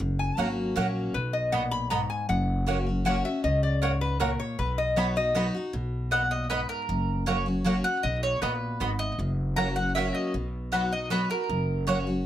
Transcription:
0.00 F#1 F#2
0.19 G#5
0.37 G#1 F#3 A#3 C#4 F#4 C#5 F#5 A#5
0.76 A#1 F#3 A#3 C#4 F#4 C#5 F#5
1.14 B1 B2 B4
1.33 D#5
1.52 A#2 B3 F#4 D#5 F#5 B5
1.71 B5
1.90 G#2 B3 F#4 D#5 A#5 B5
2.10 G#5
2.29 F#1 F#2 F#5
2.66 F#3 A#3 C#4 F#4 C#5 F#5
2.87 C#4 F#4
3.05 F#3 A#3 C#4 F#4 C#5 F#5
3.25 C#4 F#4 E5
3.44 C#2 C#3 D#5
3.63 D5
3.82 G#2 A#3 F#4 C#5 F#5
4.01 B4
4.20 A#2 A#3 F#4 A#4 C#5 F#5
4.40 C#5
4.59 B1 B2 B4
4.78 D#5
4.96 F#3 B3 D#4 F#4 C#5 D#5 B5
5.16 D#4 F#4 D#5
5.35 F#3 B3 D#4 F#4 D#5 B5
5.54 D#4 F#4
5.73 B1 B2
6.11 A#2 B3 F#4 D#5 F#5 B5
6.31 D#5
6.50 G#2 B3 F#4 B4 D#5 B5
6.69 A#4
6.89 F#1 F#2
7.26 F#3 A#3 C#4 F#4 C#5 F#5
7.46 C#4 F#4
7.64 F#3 A#3 C#4 F#4 C#5 F#5
7.84 C#4 F#4 F#5
8.03 B1 B2 D#5
8.23 C#5
8.42 A#1 A#2 B3 F#4 B4 D#5 B5
8.80 G#1 G#2 B3 F#4 D#5 B5
8.99 D#5
9.19 F#1 F#2
9.56 F#3 A#3 C#4 F#4 C#5 F#5 A#5
9.76 C#4 F#4 F#5
9.95 F#3 A#3 C#4 F#4 C#5 E5 F#5
10.15 D#5
10.34 B1 B2
10.72 F#3 B3 D#4 F#4 D#5 F#5 B5
10.92 D#4 F#4 D#5
11.10 F#3 B3 D#4 F#4 B4 D#5 B5
11.30 D#4 F#4 A#4
11.49 F#1 F#2
11.87 F#3 A#3 C#4 F#4 C#5 F#5
12.07 C#4 F#4

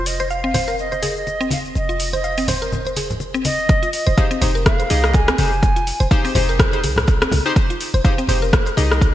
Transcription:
Already playing: F1
0.06 D#5, open hi-hat, shaker
0.20 C5, muted conga, shaker
0.30 F5, shaker
0.44 C4
0.54 C5, open hi-hat, muted conga, high conga, low conga, shaker
0.68 A#4, shaker
0.79 D#5, shaker
0.92 C5, muted conga, shaker
1.02 G#4, open hi-hat, high conga, shaker
1.17 D#5, shaker
1.27 muted conga, shaker
1.41 C4, shaker
1.51 F5, open hi-hat, high conga, shaker
1.65 shaker
1.75 F1 D#5, muted conga, shaker
1.89 F4, shaker
2.00 open hi-hat, shaker
2.13 C5 D#5, muted conga, shaker
2.24 F5, shaker
2.38 C4, open hi-hat, shaker
2.48 C5, open hi-hat, muted conga, high conga, low conga, shaker
2.62 A#4, shaker
2.72 high conga, low conga, shaker
2.85 C5, muted conga, shaker
2.96 G#4, open hi-hat, high conga, shaker
3.10 low conga, shaker
3.20 muted conga, shaker
3.34 C4, shaker
3.45 D#5, open hi-hat, high conga, shaker
3.58 shaker
3.69 kick, closed hi-hat, muted conga, shaker
3.83 F4, closed hi-hat, shaker
3.93 D#5, open hi-hat, shaker
4.06 F1 C5, muted conga, shaker
4.18 D#4 G4 G#4 C5 F5, kick, closed hi-hat, shaker
4.31 C4, closed hi-hat
4.41 F1 D#4 G4 G#4 C5, open hi-hat, muted conga, high conga, low conga, shaker
4.55 A#4, shaker
4.66 F5, kick, cross-stick, closed hi-hat, shaker
4.80 C5, closed hi-hat, muted conga, shaker
4.90 C2 D#4 G4 G#4 D#5, open hi-hat, high conga, shaker
5.04 cross-stick, shaker
5.13 G#5, kick, closed hi-hat, muted conga, shaker
5.28 C4, cross-stick, closed hi-hat, shaker
5.38 F1 D#4 G4 G#4 C5 G#5, open hi-hat, high conga, shaker
5.52 shaker
5.63 kick, closed hi-hat, muted conga, shaker
5.76 F4, closed hi-hat, shaker
5.87 open hi-hat, shaker
6.00 F1 C5, muted conga, shaker
6.11 D#4 G4 G#4 C5 F5, kick, closed hi-hat, shaker
6.25 C4, open hi-hat
6.35 F1 D#4 G4 G#4 C5, open hi-hat, muted conga, high conga, low conga, shaker
6.49 A#4, shaker
6.59 kick, cross-stick, closed hi-hat, high conga, low conga, shaker
6.73 D#4 G4 G#4 C5, closed hi-hat, muted conga, shaker
6.84 C2 G#4, open hi-hat, high conga, shaker
6.96 cross-stick, low conga, shaker
7.08 kick, closed hi-hat, muted conga, shaker
7.22 C4, cross-stick, closed hi-hat, shaker
7.32 C2, open hi-hat, high conga, shaker
7.46 D#4 G4 G#4 C5, shaker
7.56 kick, closed hi-hat, muted conga, shaker
7.70 F4, closed hi-hat, shaker
7.81 open hi-hat, shaker
7.94 F1 C5, muted conga, shaker
8.04 D#4 G4 G#4 C5 F5, kick, closed hi-hat, shaker
8.18 C4, closed hi-hat
8.27 F1 D#4 G4 G#4 C5, open hi-hat, muted conga, high conga, low conga, shaker
8.42 A#4, shaker
8.53 kick, cross-stick, closed hi-hat, shaker
8.66 C5, closed hi-hat, muted conga, shaker
8.77 C2 D#4 G4 G#4 D#5, open hi-hat, high conga, shaker
8.92 cross-stick, shaker
9.01 kick, closed hi-hat, muted conga, shaker

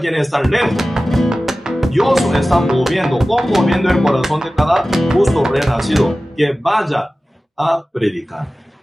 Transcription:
0.44 muted nylon-string guitar stroke, cajon bass, cajon slap
0.61 E3 A3 B3 E4
0.66 A2 E3 A3 B3 E4
0.70 A2 E3 A3 B3 E4
0.75 A2 E3 A3 B3 E4
0.79 E2 A2 E3 A3 B3 E4, cajon slap, clap
0.96 cajon bass
1.06 A2 E3 A3 B3 E4
1.10 A2 E3 A3 B3 E4, cajon bass
1.15 E2 A2 E3 A3 B3 E4
1.32 E3 A3 E4
1.48 muted nylon-string guitar stroke, cajon slap, clap
1.66 E3 A3 B3 E4, clap
1.83 muted nylon-string guitar stroke, cajon bass
2.01 C3 F3 A3 C4 F4
2.06 C3 F3 A3 C4 F4
2.10 C3 A3 C4 F4
2.15 F3 A3 C4 F4, cajon slap, clap
2.19 F2 C3 F3 A3 C4 F4
2.35 cajon bass
2.44 C3 F3 A3 C4 F4
2.48 C3 F3 A3 C4 F4, cajon bass
2.53 F2 C3 F3 A3 C4 F4
2.70 F3 A3 C4 F4
2.86 muted nylon-string guitar stroke, cajon slap, clap
3.04 F3 A3 C4 F4
3.21 muted nylon-string guitar stroke, cajon bass
3.42 E3 G3 C4 E4
3.47 E3 G3 C4 E4
3.51 E3 G3 C4 E4
3.55 C3 E3 G3 C4 E4, cajon slap, clap
3.72 G3 C4 E4, cajon bass, clap
3.90 C3 E3 G3 C4 E4, cajon bass, cajon slap
4.07 G3 C4 E4
4.24 muted nylon-string guitar stroke, cajon slap, clap
4.42 clap
4.58 muted nylon-string guitar stroke, cajon bass
4.84 B2 E3 G#3 B3 E4
4.88 B2 E3 G#3 B3 E4
4.93 E2 B2 E3 G#3 B3 E4, cajon slap, clap
5.10 E3 G#3 B3 E4, cajon bass
5.27 E2 B2 E3 G#3 B3 E4, cajon bass
5.44 E3 G#3 B3 E4, cajon slap
5.56 cajon slap
5.62 muted nylon-string guitar stroke, clap
5.67 cajon bass
5.78 cajon bass
5.83 B2 E3 G#3 B3 E4
5.87 B2 E3 G#3 B3 E4
5.92 B2 E3 G#3 B3 E4
5.96 E2 B2 E3 G#3 B3 E4, cajon bass, clap

